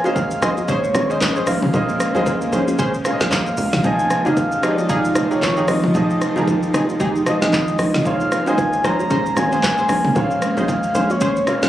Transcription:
Already playing: G#3 A#3 C#4 F4 G#4 C5 C#5
0.04 G#1 A#3 C#4 F4 G#4 C5 D#5 F5, low bongo, shaker
0.16 kick, high bongo, shaker
0.31 shaker
0.42 A#1 A#3 C#4 F4 G#4 C5 D#5, cross-stick, low bongo, shaker
0.57 low bongo, shaker
0.68 C#4 G#4 C5 C#5, kick, low conga, shaker
0.84 shaker
0.94 G#1 A#3 F4 G#4 C5 C#5, cross-stick, low bongo, low conga, shaker
1.10 C#4 G#4 C5 D#5, shaker
1.21 A#1, kick, clap, high bongo, shaker
1.36 C#4 G#4 C5, shaker
1.47 A#1 F5, cross-stick, open hi-hat, shaker
1.62 G#1, mid tom
1.73 A#1 A#3 F4 G#4 C5 D#5, kick, low conga, shaker
1.89 shaker
2.00 cross-stick, shaker
2.15 A#1 A#3 C#4 F4 G#4 C5 D#5, low bongo, shaker
2.26 kick, high bongo, shaker
2.41 shaker
2.52 A#1 C#4 G#4 C5, low bongo, shaker
2.68 low bongo, shaker
2.78 G#1 C#4 G#4 C5, kick, low conga, shaker
2.94 shaker
3.05 A#3 F4 G#4 C5 C#5 F5, cross-stick, low bongo, low conga, shaker
3.13 D#5
3.20 A#1 C#4 G#4 C5, snare, shaker
3.32 A#1, kick, clap, high bongo, shaker
3.46 shaker
3.57 C#2, open hi-hat, shaker
3.73 A#1, snare, mid tom
3.83 F1 F3 G#3 D#4 F4 G#4 D#5 G#5, kick, low conga, shaker
3.99 shaker
4.10 cross-stick, shaker
4.25 F1 F3 D#4 F4 G4 G#4 D#5 F5, low bongo, shaker
4.37 kick, high bongo, shaker
4.52 shaker
4.63 G#1 F3 D#4 F4 G4 G#4 C#5 D#5, cross-stick, low bongo, shaker
4.71 D5
4.78 low bongo, shaker
4.89 D#4 G4 G#4 F5, kick, low conga, shaker
5.05 shaker
5.15 F1 F3 F4 G4 G#4 D#5, cross-stick, low bongo, low conga, shaker
5.31 D#4 G4 G#4 C#5, shaker
5.42 G#1, kick, clap, high bongo, shaker
5.57 D#4 G4 G#4, shaker
5.68 G#1 D#5, cross-stick, open hi-hat, shaker
5.84 F1, mid tom
5.94 F1 F3 F4 G4 G#4 D#5, kick, low conga, shaker
6.10 shaker
6.21 cross-stick, shaker
6.36 F1 F3 D#4 F4 G4 G#4 A#4, low bongo, shaker
6.47 kick, high bongo, shaker
6.63 shaker
6.73 F1 D#4 G4 G#4, cross-stick, low bongo, shaker
6.89 low bongo, shaker
7.00 F1 D#4 G4 G#4, kick, low conga, shaker
7.16 shaker
7.26 F3 F4 G4 G#4 D#5, cross-stick, low bongo, low conga, shaker
7.41 G#1 D#4 G4 G#4, snare, shaker
7.53 G#1, kick, clap, high bongo, shaker
7.68 shaker
7.79 A#1, cross-stick, open hi-hat, shaker
7.94 G#1, snare, mid tom, shaker
8.05 A#1 G#3 A#3 C#4 F4 G#4 C5 C#5 F5, kick, low conga, shaker
8.20 shaker
8.32 cross-stick, shaker
8.46 G#1 A#3 C#4 F4 G#4 C5 D#5 G#5, low bongo, shaker
8.58 kick, high bongo, shaker
8.73 shaker
8.84 A#1 A#3 C#4 F4 G#4 C5 C#5 A#5, cross-stick, low bongo, shaker
8.99 low bongo, shaker
9.10 C#4 G#4 C5, kick, low conga, shaker
9.26 shaker
9.36 G#1 A#3 F4 G#4 C5 C#5 G#5, cross-stick, low bongo, low conga, shaker
9.52 C#4 G#4 C5, shaker
9.63 A#1, kick, clap, high bongo, shaker
9.78 C#4 G#4 C5, shaker
9.89 A#1, cross-stick, open hi-hat, shaker
10.05 G#1, mid tom
10.15 A#1 A#3 F4 G#4 C5 C#5 F5, kick, low conga, shaker
10.31 shaker
10.42 cross-stick, shaker
10.57 A#1 A#3 C#4 F4 G#4 C5 D#5, low bongo, shaker
10.68 F5, kick, high bongo, shaker
10.83 shaker
10.95 A#1 C#4 G#4 C5, low bongo, shaker
11.10 C#5, low bongo, shaker
11.21 G#1 C#4 G#4 C5, kick, low conga, shaker
11.36 shaker
11.47 A#3 F4 G#4 C5 C#5 F5, cross-stick, low bongo, low conga, shaker
11.63 A#1 C#4 G#4 C5, snare, shaker

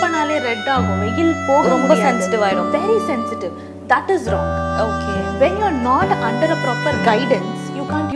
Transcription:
Already playing: G2 A3 E4 E5
0.34 F#5
0.76 F#2 E5
1.63 F#3
2.51 A3 D4 D5
4.26 E2 G4
5.15 G3 C4
5.58 A4
6.01 D3 G3 B3 B4
6.91 D3 F#3 C4
7.40 F#4
7.88 G2 G4

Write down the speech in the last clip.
பண்ணாலே ரெட் ஆகும். வெயில் போக ரொம்ப sensitive ஆயிடும். Very sensitive that is wrong okay when you are not under a proper guidance you can't